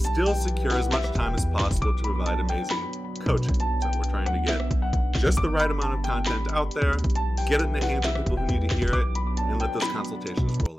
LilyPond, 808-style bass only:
\new Staff \with { instrumentName = "808-style bass" } { \clef bass \time 4/4 \key b \minor \tempo 4 = 135 b,,2~ b,,8 e,,8 e,8 e,16 e,,16 | b,,4.~ b,,16 r4. b,8 b,,16~ | b,,4. d,8 b,,8 b,,8 b,,8 b,,16 b,,16 | g,,2 a,,8 g,,8 r16 d,8 b,,16~ |
b,,2~ b,,8 e,,8 e,8 e,16 e,,16 | b,,4.~ b,,16 r4. b,8 b,,16 | }